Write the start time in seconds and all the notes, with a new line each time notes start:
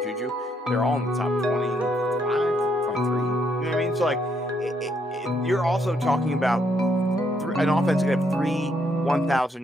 Already playing: B4 F#5 G#5
0.29 B5
0.66 B2 B3
1.04 F#4
1.24 G#4
1.42 F#4 G#4 D#5
1.81 B4 F#5
2.19 G#4
2.59 G#5
2.90 G#4
2.95 B2 B3 F#4
3.72 G#4 D#5
4.11 F#5
4.49 G#4
4.88 G#5
5.26 B2 B3
5.64 C#5
6.02 D#3 B3 F#5
6.42 F#3
6.79 B3 C#5
7.18 G#3 B4
7.48 G#3
7.55 C#3 F#3 C#4
7.94 D#5
8.33 E3 C#4 G#5
8.70 E3
9.10 C#4 D#5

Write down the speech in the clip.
Juju. They're all in the top 25, 23. You know what I mean? So like, it, it, it- you're also talking about three, an offense that have three 1,000